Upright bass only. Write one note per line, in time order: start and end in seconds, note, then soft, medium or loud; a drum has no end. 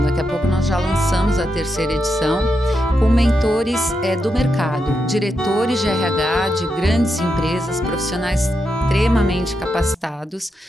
0.00 0.24 C2 medium
0.25 muted upright bass stroke soft
0.43 0.91 F1 medium
0.92 1.40 G1 medium
1.42 1.90 G#1 medium
1.90 2.39 A1 medium
2.40 2.88 B1 medium
2.89 3.37 C2 medium
3.38 3.86 E2 medium
3.87 4.36 G2 medium
4.37 4.85 C3 medium
4.86 5.34 B2 medium
5.35 5.84 F#2 medium
5.85 6.15 G2 medium
6.18 muted upright bass stroke soft
6.34 6.65 F#2 medium
6.66 muted upright bass stroke soft
6.83 7.32 E2 medium
7.32 7.81 B1 medium
7.82 8.30 A1 medium
8.31 8.79 B1 medium
8.81 9.29 C2 medium
9.30 9.60 A1 medium
9.63 muted upright bass stroke soft
9.79 9.95 D2 medium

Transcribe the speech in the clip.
Daqui a pouco nós já lançamos a terceira edição, com mentores é, do mercado, diretores de RH de grandes empresas, profissionais extremamente capacitados,